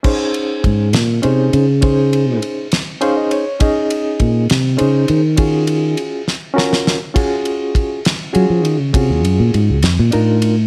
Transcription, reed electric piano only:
\new Staff \with { instrumentName = "Reed electric piano" } { \time 6/8 \key bes \minor \tempo 4. = 67 << { r2. | r2 f''16 ees''16 des''8 | r2. | r2. |
r2. | r2. | } \\ { <des' ees' aes' c''>4. r8 <des' ees' aes' c''>8 r8 | <des' ees' aes' c''>4. r8 <des' ees' aes' c''>8 r8 | <des' ees' aes' ees''>4. r8 <des' ees' aes' c''>8 r8 | <des' f' ges' aes'>4. r8 <des' f' ges' bes'>8 r8 |
<des' f' ges' aes'>4. r8 <des' f' ges' aes'>8 r8 | <des' f' ges' aes'>4. r8 <d' ees' f' bes'>8 r8 | } >> }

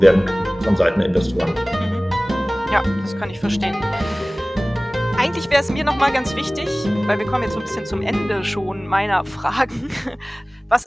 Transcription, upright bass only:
\new Staff \with { instrumentName = "Upright bass" } { \clef bass \time 6/8 \key aes \major \tempo 4. = 105 ges,,4 ges,,8 des,4 des,8 | b,,4 b,,8 fis,4 ais,,8 | c,4 c,8 g,4 a,,8 | aes,,4 aes,,8 ees,4 ees,8 |
bes,,4 bes,,8 f,4 f,8 | c,4 des,8 ees,4 bes,,8 | aes,,4 aes,,8 ees,4 ees,8 | aes,,2.~ |
aes,,2. | }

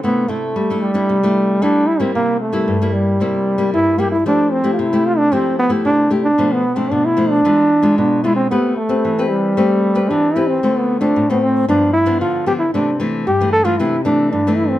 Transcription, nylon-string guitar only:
\new Staff \with { instrumentName = "Nylon-string guitar" } { \time 4/4 \key c \major \tempo 4 = 113 << { <a d' e'>8 <a d' e'>8 r16 <a d' e'>8 <a d' e'>8 <a d' e'>8. <a d' e'>8 r16 <g bes e'>16~ | <g bes e'>8 r16 <g bes e'>8 <g bes e'>8. <g bes e'>8. <g bes e'>8. <g bes e'>16 r16 | <a e' g'>8. <a e' g'>8 <a e' g'>8. <a e' g'>8. <a e' g'>8. <a e' g'>16 r16 | <f a d'>8 r16 <f a d'>8. <f a d'>8 <gis d' f'>8 r16 <gis d' f'>8. <gis d' f'>8 |
<c' g' b'>8 r16 <c' g' b'>8 <c' g' b'>8. <c' g' b'>8. <c' g' b'>8. <c' g' b'>8 | <a c' f'>8. <a c' f'>8 <a c' f'>8. <f b d'>8 r16 <f b d'>8. <f b d'>16 r16 | <e a d'>16 r16 <e a d'>8 r16 <e a d'>8 <e a d'>16 <e a d'>16 r16 <e a d'>8. <e a d'>8. | } \\ { c4 g4 c4 g4 | c4 g,4 c4 g,4 | f4 c4 f4 c4 | b,4 b,4 e4 b,4 |
a4 e4 a4 e4 | d4 a,4 g,4 d4 | c4 g,4 c4 g,4 | } >> }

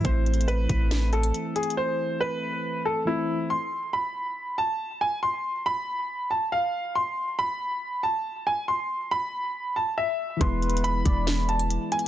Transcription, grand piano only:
\new Staff \with { instrumentName = "Grand piano" } { \time 4/4 \key a \minor \tempo 4 = 139 c''4 b'4. a'4 gis'8 | c''4 b'4. a'8 e'4 | c'''4 b''4. a''4 gis''8 | c'''4 b''4. a''8 f''4 |
c'''4 b''4. a''4 gis''8 | c'''4 b''4. a''8 e''4 | c'''4 b''4. a''4 gis''8 | }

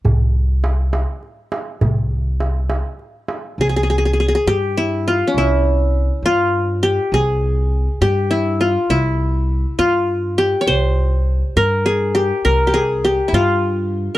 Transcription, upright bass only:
\new Staff \with { instrumentName = "Upright bass" } { \clef bass \time 6/8 \tempo 4. = 68 c,2 r4 | c,2 r4 | c,4. g,4. | c,4. g,4. |
c,4. g,4. | c,4. g,4. | c,4. g,4. | c,4. g,4. | }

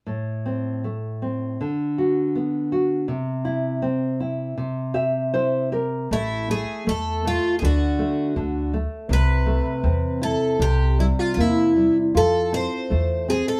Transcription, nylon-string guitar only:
\new Staff \with { instrumentName = "Nylon-string guitar" } { \time 2/4 \key c \major \tempo 4 = 80 a,8 c'8 a8 c'8 | d8 fis'8 b8 fis'8 | c8 e'8 c'8 e'8 | c8 <g' e''>8 <e' c''>8 <g' bes'>8 |
a8 a8 a8 a8 | d8 a8 d8 a8 | c8 a8 c'8 e'8 | c8 g8 bes8 g8 |
f'8 c'8 a8 c'8 | }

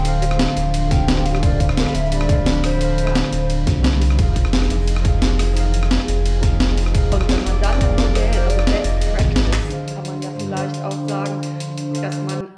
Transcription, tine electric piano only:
\new Staff \with { instrumentName = "Tine electric piano" } { \time 4/4 \key d \dorian \tempo 4 = 174 <d d' c'' f''>2~ <d d' c'' f''>8 <d d' c'' f''>4. | <d d' c'' f''>2~ <d d' c'' f''>8 <d d' c'' f''>4. | <d d' c'' f''>2~ <d d' c'' f''>8 r4. | <f ees' aes' f''>2~ <f ees' aes' f''>8 <f ees' aes' f''>4. |
<f ees' aes' f''>2~ <f ees' aes' f''>8 <f ees' aes' f''>4. | <f ees' aes' f''>2~ <f ees' aes' f''>8 <f ees' aes' f''>4. | <f ees' aes' f''>2~ <f ees' aes' f''>8 r4. | <d d' c'' f''>2~ <d d' c'' f''>8 <d d' c'' f''>4. |
<d d' c'' f''>2~ <d d' c'' f''>8 <d d' c'' f''>4. | }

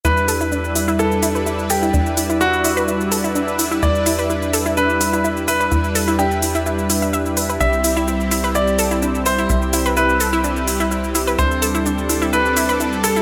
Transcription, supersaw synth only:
\new Staff \with { instrumentName = "Supersaw synth" } { \time 4/4 \key e \minor \tempo 4 = 127 <g d' e' b'>1~ | <g d' e' b'>1 | <g d' e' b'>1~ | <g d' e' b'>1 |
<g c' e' g'>1~ | <g c' e' g'>1 | <g c' d' a'>1 | }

